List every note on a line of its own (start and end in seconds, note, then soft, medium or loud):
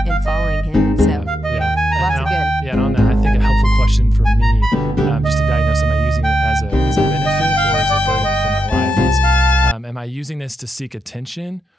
0.00 0.65 G1 medium
0.10 0.17 F5 medium
0.26 0.60 D#5 medium
0.74 0.95 G#1 medium
0.74 0.91 D#3 medium
0.74 0.91 G#3 medium
0.74 0.91 C4 medium
0.74 0.91 D#4 medium
0.74 0.91 G#4 medium
0.98 2.64 D#2 loud
0.98 1.07 D#3 medium
0.98 1.08 G#3 medium
0.98 1.08 C4 medium
0.98 1.08 D#4 medium
0.98 1.08 G#4 medium
1.27 1.34 F5 medium
1.44 1.58 D#5 medium
1.60 1.74 G5 medium
1.76 1.92 G#5 loud
1.92 2.08 A#5 loud
2.09 2.16 G#5 medium
2.25 2.59 G5 medium
2.72 2.94 G#1 medium
2.72 2.90 G#3 medium
2.72 2.90 C4 medium
2.72 2.90 F4 medium
2.97 4.64 G#1 loud
2.97 3.07 G#3 medium
2.97 3.07 C4 medium
2.97 3.07 F4 medium
3.26 3.32 G#5 medium
3.43 3.61 A#5 medium
3.64 3.86 C6 medium
4.25 4.32 G#5 medium
4.42 4.51 A#5 medium
4.62 4.73 B5 loud
4.72 4.94 G1 medium
4.72 4.89 B2 medium
4.72 4.89 D3 medium
4.72 4.89 G3 medium
4.72 4.90 B3 medium
4.72 4.89 G4 medium
4.97 6.64 D2 loud
4.97 5.06 B2 medium
4.97 5.06 D3 medium
4.97 5.07 G3 medium
4.97 5.07 B3 loud
4.97 5.07 G4 medium
5.25 6.20 D#5 medium
6.24 6.58 G5 loud
6.72 6.93 C2 medium
6.72 6.89 C3 medium
6.72 6.89 D#3 medium
6.72 6.89 G3 medium
6.72 6.90 C4 medium
6.72 6.90 G4 medium
6.72 8.68 G5 medium
6.97 8.63 G1 loud
6.97 7.06 C3 medium
6.97 7.06 D#3 medium
6.97 7.06 G3 medium
6.97 7.06 C4 medium
6.97 7.07 G4 medium
7.26 7.40 D#5 medium
7.42 7.56 G5 loud
7.57 7.72 F5 medium
7.74 7.81 D#5 medium
7.90 7.97 D5 medium
8.07 8.22 C5 medium
8.24 8.58 D#5 medium
8.71 8.93 F2 medium
8.71 8.89 F3 medium
8.71 8.89 G3 medium
8.71 8.89 C4 medium
8.71 8.89 F4 medium
8.71 9.71 A5 loud
8.97 9.71 C2 loud
8.97 9.06 F3 medium
8.97 9.06 G3 medium
8.97 9.06 C4 medium
8.97 9.06 F4 medium
9.24 9.71 F5 medium